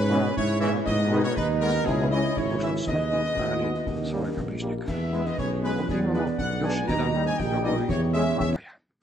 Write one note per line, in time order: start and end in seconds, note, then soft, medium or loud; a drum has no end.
0.00 0.28 G#2 loud
0.00 0.33 C#4 loud
0.00 0.83 E4 medium
0.00 0.33 B4 loud
0.00 0.83 C#5 loud
0.10 0.19 E3 medium
0.10 0.20 G#3 medium
0.10 0.20 C#4 loud
0.10 0.20 C#4 medium
0.10 0.20 E4 medium
0.10 snare medium
0.24 snare medium
0.36 0.78 G#2 loud
0.36 0.88 E4 loud
0.36 0.60 C#5 loud
0.36 concert bass drum medium
0.36 snare medium
0.49 snare medium
0.60 0.69 E3 loud
0.60 0.71 G#3 medium
0.60 0.70 C#4 loud
0.60 0.70 C#4 medium
0.60 0.71 E4 medium
0.60 0.72 E5 loud
0.60 snare medium
0.86 1.24 G#2 loud
0.86 1.37 B3 loud
0.86 1.87 D#4 loud
0.86 1.83 B4 loud
0.86 1.21 D#5 loud
0.86 concert bass drum loud
0.86 snare medium
0.86 crash soft
1.10 1.20 D#3 medium
1.10 1.21 G#3 medium
1.10 1.20 B3 loud
1.10 1.21 B3 medium
1.10 1.21 D#4 medium
1.10 snare medium
1.24 1.36 C#5 loud
1.24 snare medium
1.36 1.79 D#2 loud
1.36 1.90 D#4 loud
1.36 1.48 B4 loud
1.36 concert bass drum medium
1.36 snare medium
1.61 1.71 D#3 loud
1.61 1.71 G#3 medium
1.61 1.70 B3 loud
1.61 1.71 B3 medium
1.61 1.71 D#4 medium
1.61 1.85 A#4 loud
1.75 snare medium
1.86 2.29 C#2 loud
1.86 2.88 E4 loud
1.86 2.37 E4 loud
1.86 2.12 G#4 loud
1.86 2.84 C#5 medium
1.86 concert bass drum loud
1.86 snare medium
2.10 2.21 E3 medium
2.10 2.21 G#3 medium
2.10 2.21 C#4 medium
2.10 2.21 E4 medium
2.10 2.34 D#5 loud
2.10 snare medium
2.24 snare medium
2.37 2.79 G#1 medium
2.37 2.84 E4 loud
2.37 2.62 C#5 loud
2.37 concert bass drum medium
2.37 snare medium
2.49 snare medium
2.61 2.71 E3 medium
2.61 2.72 G#3 medium
2.61 2.70 C#4 medium
2.61 2.71 C#4 medium
2.61 2.72 E4 medium
2.61 2.74 E5 loud
2.61 snare medium
2.87 3.29 D#2 medium
2.87 3.30 D#4 medium
2.87 3.84 G#4 medium
2.87 3.88 B4 medium
2.87 4.59 D#5 loud
2.87 concert bass drum medium
2.87 snare medium
2.87 crash soft
3.11 3.20 G#3 medium
3.11 3.21 G#3 medium
3.11 3.20 B3 medium
3.11 3.21 B3 medium
3.11 3.21 D#4 medium
3.11 snare medium
3.24 snare medium
3.37 3.79 D#2 medium
3.37 3.77 F#4 loud
3.37 concert bass drum medium
3.37 snare medium
3.61 3.70 G#3 medium
3.61 3.71 G#3 medium
3.61 3.70 B3 medium
3.61 3.71 B3 medium
3.61 3.71 D#4 medium
3.75 3.90 E4 medium
3.75 snare medium
3.87 4.30 D#2 medium
3.87 4.13 D#4 medium
3.87 4.63 G4 medium
3.87 4.63 A#4 medium
3.87 concert bass drum medium
3.87 snare medium
4.12 4.21 G3 medium
4.12 4.22 G3 medium
4.12 4.21 A#3 medium
4.12 4.25 C#4 medium
4.12 4.22 D#4 medium
4.37 4.80 A#1 medium
4.37 4.50 B3 medium
4.37 concert bass drum medium
4.37 snare medium
4.61 4.71 G3 medium
4.61 4.72 G3 medium
4.61 4.71 A#3 medium
4.61 4.72 A#3 medium
4.61 4.72 D#4 medium
4.61 4.75 D#4 medium
4.87 5.30 E2 medium
4.87 5.35 B3 medium
4.87 5.85 G#4 medium
4.87 5.84 B4 medium
4.87 5.23 E5 loud
4.87 concert bass drum medium
4.87 snare medium
4.87 crash medium
5.12 5.22 G#3 medium
5.12 5.22 B3 medium
5.12 snare medium
5.26 5.39 D#5 loud
5.26 snare medium
5.38 5.80 B1 medium
5.38 5.85 C#4 medium
5.38 5.50 C#5 loud
5.38 concert bass drum medium
5.38 snare medium
5.63 5.73 G#3 medium
5.63 5.72 B3 medium
5.63 5.73 B3 medium
5.63 5.87 B4 loud
5.76 snare medium
5.88 6.30 E2 medium
5.88 6.85 B3 loud
5.88 6.00 G#4 loud
5.88 6.89 B4 medium
5.88 6.89 D5 medium
5.88 concert bass drum medium
5.88 snare medium
6.13 6.23 G#3 medium
6.13 6.22 B3 medium
6.13 6.23 D4 medium
6.13 6.25 B4 loud
6.13 snare medium
6.26 snare medium
6.38 6.81 B1 medium
6.38 6.62 F#5 loud
6.38 concert bass drum medium
6.38 snare medium
6.51 snare medium
6.62 6.72 G#3 medium
6.62 6.73 G#3 medium
6.62 6.73 B3 medium
6.62 6.72 D4 medium
6.62 6.73 D4 medium
6.62 6.89 G#5 loud
6.62 snare medium
6.88 7.31 D#2 loud
6.88 7.42 D#4 loud
6.88 7.86 G4 medium
6.88 7.86 D#5 medium
6.88 7.24 A#5 loud
6.88 concert bass drum loud
6.88 snare medium
6.88 crash soft
7.14 7.23 G3 medium
7.14 7.23 D#4 medium
7.14 snare medium
7.26 7.38 G#5 loud
7.26 snare medium
7.38 7.81 A#1 loud
7.38 7.92 G4 loud
7.38 7.64 G5 loud
7.38 concert bass drum medium
7.38 snare medium
7.63 7.72 G3 medium
7.63 7.74 G3 medium
7.63 7.72 D#4 medium
7.63 7.74 D#4 medium
7.63 7.76 D#5 loud
7.77 snare medium
7.89 8.31 E2 loud
7.89 8.42 E4 loud
7.89 8.56 G#4 medium
7.89 8.00 C#5 loud
7.89 8.56 C#5 loud
7.89 concert bass drum loud
7.89 snare medium
8.13 8.23 G#3 medium
8.13 8.24 G#3 medium
8.13 8.23 C#4 medium
8.13 8.24 C#4 medium
8.13 8.24 G#4 medium
8.13 8.37 E5 loud
8.13 snare medium
8.27 snare medium
8.39 8.56 E2 loud
8.39 8.56 C#4 loud
8.39 8.50 E5 loud
8.39 concert bass drum medium
8.39 snare medium
8.53 snare medium